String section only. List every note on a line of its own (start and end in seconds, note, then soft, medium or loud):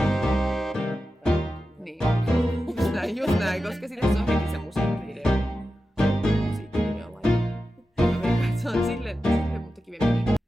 0.00 0.19 C4 medium
0.00 0.19 D#4 medium
0.00 0.19 G4 medium
0.22 0.44 C4 medium
0.22 0.44 D#4 medium
0.22 0.44 G4 medium
0.75 0.97 C4 soft
0.75 0.97 D#4 soft
0.75 0.97 G4 soft
1.26 1.48 D#4 medium
1.26 1.48 F4 medium
1.26 1.48 G4 medium
2.02 2.23 D#4 medium
2.02 2.23 F4 medium
2.02 2.23 G4 medium
2.27 2.48 C4 medium
2.27 2.48 E4 medium
2.27 2.48 A#4 medium
2.77 2.98 C4 soft
2.77 2.99 E4 soft
2.77 2.99 A#4 medium
3.27 3.48 C4 medium
3.27 3.48 F4 medium
3.27 3.48 G#4 medium
4.01 4.22 C4 medium
4.01 4.22 F4 medium
4.01 4.22 G#4 medium
4.26 4.47 A#3 medium
4.26 4.47 D#4 medium
4.26 4.47 G4 medium
4.76 4.96 A#3 soft
4.76 4.97 D#4 soft
4.76 4.97 G4 medium
5.25 5.46 C4 medium
5.25 5.46 D#4 medium
5.25 5.46 G4 medium
5.99 6.20 C4 medium
5.99 6.20 D#4 medium
5.99 6.20 G4 medium
6.24 6.45 A#3 medium
6.24 6.45 D#4 medium
6.24 6.45 G#4 medium
6.74 6.95 A#3 medium
6.74 6.95 D#4 soft
6.74 6.95 G#4 medium
7.24 7.45 A#3 medium
7.24 7.45 D#4 medium
7.24 7.45 F4 medium
7.99 8.20 A#3 medium
7.99 8.20 D#4 medium
7.99 8.20 F4 medium
8.24 8.45 A#3 medium
8.24 8.45 D4 medium
8.24 8.45 F4 medium
8.74 8.96 A#3 soft
8.74 8.96 D4 soft
8.74 8.96 F4 medium
9.25 9.46 A#3 medium
9.25 9.46 D#4 medium
9.25 9.46 G4 medium
10.00 10.22 A#3 medium
10.00 10.22 D#4 medium
10.00 10.22 G4 medium
10.25 10.37 A#3 medium
10.25 10.37 C4 medium
10.25 10.37 G#4 medium